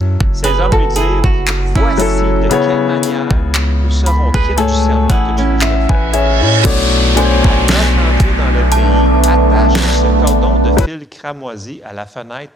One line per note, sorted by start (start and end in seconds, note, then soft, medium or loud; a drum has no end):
0.00 0.16 F#2 loud
0.00 1.97 F#3 medium
0.00 1.99 C#4 medium
0.00 2.00 E4 medium
0.00 2.01 A4 medium
0.20 0.70 F#1 loud
0.20 kick medium
0.44 0.71 G#4 medium
0.44 0.71 B4 medium
0.44 closed hi-hat medium
0.72 1.22 F#1 loud
0.72 0.95 F#4 medium
0.72 0.95 A4 medium
0.72 kick medium
0.96 1.23 E4 medium
0.96 1.22 G#4 medium
0.96 closed hi-hat medium
1.24 1.74 F#1 loud
1.24 1.73 F#4 medium
1.24 kick medium
1.47 clap loud
1.47 closed hi-hat medium
1.76 2.48 F#1 loud
1.76 2.48 C#4 medium
1.76 2.47 E4 medium
1.76 kick medium
1.97 2.39 F#3 medium
1.97 2.39 C#4 medium
1.97 2.40 E4 medium
1.97 2.40 A4 medium
1.97 closed hi-hat medium
2.50 4.07 C#3 medium
2.50 4.08 B3 medium
2.50 4.09 E4 medium
2.50 4.09 C#5 loud
2.50 closed hi-hat medium
3.03 closed hi-hat medium
3.31 4.30 C#2 loud
3.31 kick medium
3.54 clap loud
3.54 closed hi-hat medium
4.06 4.54 B5 medium
4.06 closed hi-hat medium
4.34 5.07 C#2 loud
4.34 4.57 G#4 medium
4.34 4.57 B4 medium
4.34 kick medium
4.56 5.83 A2 medium
4.56 5.83 A3 medium
4.56 5.07 F#4 medium
4.56 5.62 G#4 medium
4.56 5.07 A4 medium
4.56 5.62 C#5 medium
4.56 5.06 G#5 medium
4.56 closed hi-hat medium
4.56 reverse cymbal medium
5.10 5.86 A1 medium
5.10 5.37 E4 medium
5.10 5.36 G#4 medium
5.10 5.58 F#5 medium
5.10 kick medium
5.10 closed hi-hat medium
5.38 6.61 C#4 medium
5.38 6.61 E4 medium
5.61 6.10 E5 medium
5.61 clap loud
5.61 closed hi-hat medium
5.89 6.43 A1 loud
5.89 6.12 B4 medium
5.89 6.12 G#5 medium
5.89 kick medium
6.13 6.40 G#4 medium
6.13 6.40 C#5 medium
6.13 6.40 E5 medium
6.13 closed hi-hat medium
6.41 6.64 A2 medium
6.41 6.91 E4 soft
6.41 6.65 C#5 medium
6.63 7.41 B1 loud
6.63 7.04 B2 medium
6.63 7.05 A3 medium
6.63 10.75 A3 medium
6.63 10.75 B3 medium
6.63 10.75 D4 medium
6.63 7.05 D4 medium
6.63 7.06 C#5 medium
6.63 kick loud
6.63 closed hi-hat medium
6.63 crash loud
6.63 downlifter medium
7.15 8.73 B2 medium
7.15 8.73 A3 medium
7.15 8.74 D4 medium
7.15 7.24 C5 medium
7.15 10.27 G#5 medium
7.15 closed hi-hat medium
7.25 8.78 C#5 medium
7.44 8.17 B1 medium
7.44 kick loud
7.68 snare loud
7.68 closed hi-hat medium
8.20 10.29 B1 loud
8.20 kick medium
8.20 closed hi-hat medium
8.72 10.87 A5 medium
8.72 closed hi-hat medium
9.24 closed hi-hat medium
9.75 snare loud
9.75 closed hi-hat medium
10.27 10.57 A1 loud
10.27 closed hi-hat medium
10.55 10.78 B1 loud
10.77 10.87 F#1 loud
10.77 10.87 F#3 medium
10.77 10.87 C#4 medium
10.77 10.87 E4 medium
10.77 10.87 B4 medium
10.77 10.87 B4 loud
10.77 kick loud
10.77 closed hi-hat medium